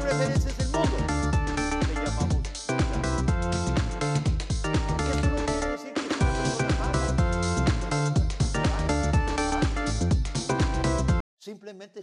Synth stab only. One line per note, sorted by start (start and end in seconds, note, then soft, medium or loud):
0.11 0.27 A4 medium
0.11 0.27 C5 medium
0.11 0.27 F5 medium
0.74 1.06 D#3 medium
0.74 1.06 D#4 medium
0.74 1.06 G4 medium
0.74 1.06 A#4 medium
0.74 1.06 D5 medium
0.74 1.06 A#5 medium
1.08 1.30 D4 medium
1.08 1.30 A4 medium
1.08 1.30 D5 medium
1.08 1.30 F5 loud
1.33 1.55 D4 medium
1.33 1.55 A4 medium
1.33 1.55 D5 medium
1.33 1.55 A5 loud
1.57 1.69 D4 medium
1.57 1.69 A4 medium
1.57 1.69 D5 medium
1.57 1.69 G5 loud
1.71 1.85 D4 loud
1.71 1.85 A4 medium
1.71 1.85 D5 medium
1.71 1.85 G5 loud
1.96 2.09 D4 medium
1.96 2.09 A4 medium
1.96 2.09 D5 medium
1.96 2.09 F5 medium
2.69 3.01 C3 medium
2.69 3.01 E4 medium
2.69 3.01 G4 medium
2.69 3.01 B4 medium
2.69 3.01 C5 medium
2.69 3.01 G5 loud
3.03 3.20 E4 medium
3.03 3.20 G4 medium
3.03 3.20 B4 medium
3.03 3.20 C5 medium
3.03 3.20 E5 medium
3.28 3.99 F3 loud
3.28 3.99 A4 medium
3.28 3.99 C5 medium
3.28 3.99 F5 loud
4.01 4.18 A4 medium
4.01 4.18 C5 medium
4.01 4.18 F5 medium
4.64 4.96 D#3 medium
4.64 4.96 D#4 medium
4.64 4.96 G4 medium
4.64 4.96 A#4 medium
4.64 4.96 D5 medium
4.64 4.96 A#5 medium
4.99 5.20 D4 medium
4.99 5.20 A4 medium
4.99 5.20 D5 medium
4.99 5.20 F5 loud
5.23 5.45 D4 medium
5.23 5.45 A4 medium
5.23 5.45 D5 medium
5.23 5.45 A5 loud
5.48 5.60 D4 medium
5.48 5.60 A4 medium
5.48 5.60 D5 medium
5.48 5.60 E5 medium
5.62 5.75 D4 medium
5.62 5.75 A4 medium
5.62 5.75 D5 medium
5.62 5.75 F5 medium
6.21 6.54 C3 loud
6.21 6.54 E4 medium
6.21 6.54 G4 medium
6.21 6.54 B4 medium
6.21 6.54 C5 medium
6.21 6.54 G5 loud
6.59 6.91 C3 medium
6.59 6.91 E4 medium
6.59 6.91 G4 medium
6.59 6.92 B4 medium
6.59 6.91 C5 medium
6.59 6.92 G5 loud
6.94 7.10 E4 medium
6.94 7.10 G4 medium
6.94 7.10 B4 medium
6.94 7.10 C5 medium
6.94 7.10 E5 medium
7.18 7.89 F3 loud
7.18 7.89 A4 medium
7.18 7.89 C5 medium
7.18 7.89 F5 loud
7.91 8.08 A4 medium
7.91 8.08 C5 medium
7.91 8.08 F5 loud
8.54 8.87 D#3 medium
8.54 8.87 D#4 medium
8.54 8.87 G4 medium
8.54 8.87 A#4 medium
8.54 8.87 D5 medium
8.54 8.87 A#5 loud
8.89 9.10 D4 medium
8.89 9.10 A4 medium
8.89 9.10 D5 medium
8.89 9.10 F5 loud
9.13 9.35 D4 medium
9.13 9.35 A4 medium
9.13 9.35 D5 medium
9.13 9.35 A5 loud
9.38 9.50 D4 medium
9.38 9.50 A4 medium
9.38 9.50 D5 medium
9.38 9.50 G5 loud
9.52 9.65 D4 loud
9.52 9.65 A4 medium
9.52 9.65 D5 medium
9.52 9.65 G5 loud
9.76 9.90 D4 medium
9.76 9.90 A4 medium
9.76 9.90 D5 medium
9.76 9.90 F5 medium
10.49 10.82 C3 medium
10.49 10.82 E4 medium
10.49 10.82 G4 medium
10.49 10.82 B4 medium
10.49 10.82 C5 medium
10.49 10.82 G5 loud
10.84 11.01 E4 medium
10.84 11.01 G4 medium
10.84 11.00 B4 medium
10.84 11.01 C5 medium
10.84 11.00 E5 medium
11.08 11.20 F3 loud
11.08 11.20 A4 medium
11.08 11.20 C5 medium
11.08 11.20 F5 loud